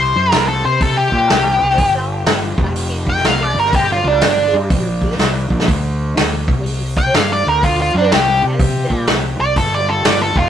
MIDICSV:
0, 0, Header, 1, 4, 480
1, 0, Start_track
1, 0, Tempo, 486224
1, 1765, Time_signature, 4, 2, 24, 8
1, 10349, End_track
2, 0, Start_track
2, 0, Title_t, "Lead electric guitar"
2, 0, Program_c, 0, 29
2, 0, Note_on_c, 0, 72, 83
2, 310, Note_off_c, 0, 72, 0
2, 310, Note_on_c, 0, 70, 83
2, 466, Note_off_c, 0, 70, 0
2, 476, Note_on_c, 0, 69, 80
2, 641, Note_off_c, 0, 69, 0
2, 641, Note_on_c, 0, 72, 73
2, 812, Note_off_c, 0, 72, 0
2, 812, Note_on_c, 0, 69, 109
2, 959, Note_on_c, 0, 67, 104
2, 963, Note_off_c, 0, 69, 0
2, 1894, Note_off_c, 0, 67, 0
2, 3057, Note_on_c, 0, 79, 99
2, 3207, Note_off_c, 0, 79, 0
2, 3219, Note_on_c, 0, 77, 80
2, 3384, Note_off_c, 0, 77, 0
2, 3384, Note_on_c, 0, 74, 88
2, 3531, Note_off_c, 0, 74, 0
2, 3549, Note_on_c, 0, 70, 97
2, 3694, Note_off_c, 0, 70, 0
2, 3699, Note_on_c, 0, 67, 86
2, 3848, Note_off_c, 0, 67, 0
2, 3873, Note_on_c, 0, 65, 87
2, 4024, Note_off_c, 0, 65, 0
2, 4024, Note_on_c, 0, 62, 87
2, 4172, Note_off_c, 0, 62, 0
2, 4186, Note_on_c, 0, 62, 97
2, 4475, Note_off_c, 0, 62, 0
2, 6895, Note_on_c, 0, 79, 104
2, 7047, Note_off_c, 0, 79, 0
2, 7069, Note_on_c, 0, 77, 85
2, 7214, Note_off_c, 0, 77, 0
2, 7234, Note_on_c, 0, 74, 75
2, 7377, Note_off_c, 0, 74, 0
2, 7395, Note_on_c, 0, 70, 94
2, 7537, Note_off_c, 0, 70, 0
2, 7541, Note_on_c, 0, 65, 81
2, 7690, Note_off_c, 0, 65, 0
2, 7717, Note_on_c, 0, 65, 76
2, 7858, Note_off_c, 0, 65, 0
2, 7874, Note_on_c, 0, 62, 89
2, 8014, Note_on_c, 0, 67, 97
2, 8016, Note_off_c, 0, 62, 0
2, 8308, Note_off_c, 0, 67, 0
2, 9289, Note_on_c, 0, 74, 108
2, 9442, Note_off_c, 0, 74, 0
2, 9451, Note_on_c, 0, 69, 88
2, 9603, Note_off_c, 0, 69, 0
2, 9621, Note_on_c, 0, 74, 85
2, 9765, Note_on_c, 0, 69, 87
2, 9768, Note_off_c, 0, 74, 0
2, 9919, Note_off_c, 0, 69, 0
2, 9935, Note_on_c, 0, 74, 108
2, 10084, Note_off_c, 0, 74, 0
2, 10086, Note_on_c, 0, 69, 102
2, 10236, Note_on_c, 0, 65, 75
2, 10240, Note_off_c, 0, 69, 0
2, 10349, Note_off_c, 0, 65, 0
2, 10349, End_track
3, 0, Start_track
3, 0, Title_t, "Fingered electric bass"
3, 0, Program_c, 1, 33
3, 0, Note_on_c, 1, 36, 88
3, 120, Note_off_c, 1, 36, 0
3, 153, Note_on_c, 1, 42, 91
3, 313, Note_off_c, 1, 42, 0
3, 331, Note_on_c, 1, 36, 86
3, 613, Note_off_c, 1, 36, 0
3, 635, Note_on_c, 1, 48, 85
3, 1080, Note_off_c, 1, 48, 0
3, 1105, Note_on_c, 1, 46, 86
3, 1269, Note_off_c, 1, 46, 0
3, 1285, Note_on_c, 1, 36, 79
3, 1570, Note_off_c, 1, 36, 0
3, 1592, Note_on_c, 1, 36, 76
3, 1749, Note_off_c, 1, 36, 0
3, 1755, Note_on_c, 1, 31, 96
3, 2207, Note_off_c, 1, 31, 0
3, 2232, Note_on_c, 1, 31, 90
3, 2524, Note_off_c, 1, 31, 0
3, 2542, Note_on_c, 1, 29, 76
3, 3162, Note_off_c, 1, 29, 0
3, 3198, Note_on_c, 1, 36, 84
3, 3488, Note_off_c, 1, 36, 0
3, 3494, Note_on_c, 1, 31, 99
3, 3950, Note_off_c, 1, 31, 0
3, 3989, Note_on_c, 1, 37, 100
3, 4153, Note_off_c, 1, 37, 0
3, 4170, Note_on_c, 1, 31, 88
3, 4455, Note_off_c, 1, 31, 0
3, 4475, Note_on_c, 1, 43, 79
3, 4636, Note_off_c, 1, 43, 0
3, 4642, Note_on_c, 1, 34, 96
3, 5092, Note_off_c, 1, 34, 0
3, 5123, Note_on_c, 1, 36, 89
3, 5411, Note_off_c, 1, 36, 0
3, 5432, Note_on_c, 1, 34, 101
3, 5595, Note_off_c, 1, 34, 0
3, 5610, Note_on_c, 1, 38, 94
3, 6056, Note_off_c, 1, 38, 0
3, 6102, Note_on_c, 1, 38, 80
3, 6381, Note_off_c, 1, 38, 0
3, 6397, Note_on_c, 1, 36, 81
3, 7010, Note_off_c, 1, 36, 0
3, 7055, Note_on_c, 1, 43, 82
3, 7337, Note_off_c, 1, 43, 0
3, 7368, Note_on_c, 1, 38, 92
3, 7808, Note_off_c, 1, 38, 0
3, 7840, Note_on_c, 1, 42, 97
3, 7998, Note_off_c, 1, 42, 0
3, 8010, Note_on_c, 1, 36, 86
3, 8294, Note_off_c, 1, 36, 0
3, 8315, Note_on_c, 1, 48, 81
3, 8760, Note_off_c, 1, 48, 0
3, 8785, Note_on_c, 1, 46, 81
3, 8949, Note_off_c, 1, 46, 0
3, 8966, Note_on_c, 1, 36, 77
3, 9250, Note_off_c, 1, 36, 0
3, 9270, Note_on_c, 1, 36, 73
3, 9432, Note_off_c, 1, 36, 0
3, 9440, Note_on_c, 1, 31, 94
3, 9888, Note_off_c, 1, 31, 0
3, 9916, Note_on_c, 1, 31, 86
3, 10204, Note_off_c, 1, 31, 0
3, 10223, Note_on_c, 1, 29, 83
3, 10349, Note_off_c, 1, 29, 0
3, 10349, End_track
4, 0, Start_track
4, 0, Title_t, "Drums"
4, 315, Note_on_c, 9, 46, 56
4, 320, Note_on_c, 9, 38, 122
4, 413, Note_off_c, 9, 46, 0
4, 418, Note_off_c, 9, 38, 0
4, 796, Note_on_c, 9, 46, 57
4, 798, Note_on_c, 9, 36, 127
4, 895, Note_off_c, 9, 46, 0
4, 896, Note_off_c, 9, 36, 0
4, 1106, Note_on_c, 9, 36, 69
4, 1205, Note_off_c, 9, 36, 0
4, 1282, Note_on_c, 9, 46, 53
4, 1287, Note_on_c, 9, 38, 110
4, 1381, Note_off_c, 9, 46, 0
4, 1386, Note_off_c, 9, 38, 0
4, 1680, Note_on_c, 9, 38, 34
4, 1754, Note_on_c, 9, 46, 53
4, 1759, Note_on_c, 9, 36, 98
4, 1779, Note_off_c, 9, 38, 0
4, 1853, Note_off_c, 9, 46, 0
4, 1857, Note_off_c, 9, 36, 0
4, 2232, Note_on_c, 9, 46, 62
4, 2237, Note_on_c, 9, 38, 116
4, 2331, Note_off_c, 9, 46, 0
4, 2336, Note_off_c, 9, 38, 0
4, 2546, Note_on_c, 9, 36, 108
4, 2645, Note_off_c, 9, 36, 0
4, 2721, Note_on_c, 9, 46, 68
4, 2819, Note_off_c, 9, 46, 0
4, 3027, Note_on_c, 9, 36, 72
4, 3121, Note_on_c, 9, 38, 34
4, 3126, Note_off_c, 9, 36, 0
4, 3202, Note_on_c, 9, 46, 55
4, 3207, Note_off_c, 9, 38, 0
4, 3207, Note_on_c, 9, 38, 108
4, 3300, Note_off_c, 9, 46, 0
4, 3305, Note_off_c, 9, 38, 0
4, 3606, Note_on_c, 9, 38, 36
4, 3679, Note_on_c, 9, 46, 51
4, 3681, Note_on_c, 9, 36, 108
4, 3705, Note_off_c, 9, 38, 0
4, 3778, Note_off_c, 9, 46, 0
4, 3780, Note_off_c, 9, 36, 0
4, 4158, Note_on_c, 9, 46, 62
4, 4163, Note_on_c, 9, 38, 117
4, 4257, Note_off_c, 9, 46, 0
4, 4261, Note_off_c, 9, 38, 0
4, 4641, Note_on_c, 9, 46, 60
4, 4643, Note_on_c, 9, 36, 123
4, 4740, Note_off_c, 9, 46, 0
4, 4742, Note_off_c, 9, 36, 0
4, 4952, Note_on_c, 9, 36, 77
4, 5042, Note_on_c, 9, 38, 37
4, 5050, Note_off_c, 9, 36, 0
4, 5124, Note_on_c, 9, 46, 55
4, 5129, Note_off_c, 9, 38, 0
4, 5129, Note_on_c, 9, 38, 95
4, 5223, Note_off_c, 9, 46, 0
4, 5228, Note_off_c, 9, 38, 0
4, 5434, Note_on_c, 9, 36, 70
4, 5526, Note_on_c, 9, 38, 87
4, 5532, Note_off_c, 9, 36, 0
4, 5608, Note_on_c, 9, 36, 102
4, 5608, Note_on_c, 9, 46, 50
4, 5625, Note_off_c, 9, 38, 0
4, 5707, Note_off_c, 9, 36, 0
4, 5707, Note_off_c, 9, 46, 0
4, 6091, Note_on_c, 9, 46, 66
4, 6095, Note_on_c, 9, 38, 116
4, 6189, Note_off_c, 9, 46, 0
4, 6194, Note_off_c, 9, 38, 0
4, 6397, Note_on_c, 9, 36, 103
4, 6496, Note_off_c, 9, 36, 0
4, 6573, Note_on_c, 9, 46, 73
4, 6672, Note_off_c, 9, 46, 0
4, 6877, Note_on_c, 9, 36, 89
4, 6976, Note_off_c, 9, 36, 0
4, 7049, Note_on_c, 9, 46, 61
4, 7054, Note_on_c, 9, 38, 111
4, 7148, Note_off_c, 9, 46, 0
4, 7153, Note_off_c, 9, 38, 0
4, 7532, Note_on_c, 9, 36, 97
4, 7532, Note_on_c, 9, 46, 51
4, 7630, Note_off_c, 9, 36, 0
4, 7631, Note_off_c, 9, 46, 0
4, 8012, Note_on_c, 9, 46, 58
4, 8017, Note_on_c, 9, 38, 120
4, 8111, Note_off_c, 9, 46, 0
4, 8115, Note_off_c, 9, 38, 0
4, 8484, Note_on_c, 9, 36, 127
4, 8485, Note_on_c, 9, 46, 64
4, 8583, Note_off_c, 9, 36, 0
4, 8584, Note_off_c, 9, 46, 0
4, 8788, Note_on_c, 9, 36, 72
4, 8886, Note_off_c, 9, 36, 0
4, 8955, Note_on_c, 9, 46, 56
4, 8960, Note_on_c, 9, 38, 113
4, 9054, Note_off_c, 9, 46, 0
4, 9059, Note_off_c, 9, 38, 0
4, 9437, Note_on_c, 9, 46, 51
4, 9439, Note_on_c, 9, 36, 94
4, 9536, Note_off_c, 9, 46, 0
4, 9538, Note_off_c, 9, 36, 0
4, 9918, Note_on_c, 9, 46, 64
4, 9923, Note_on_c, 9, 38, 127
4, 10017, Note_off_c, 9, 46, 0
4, 10022, Note_off_c, 9, 38, 0
4, 10224, Note_on_c, 9, 36, 105
4, 10323, Note_off_c, 9, 36, 0
4, 10349, End_track
0, 0, End_of_file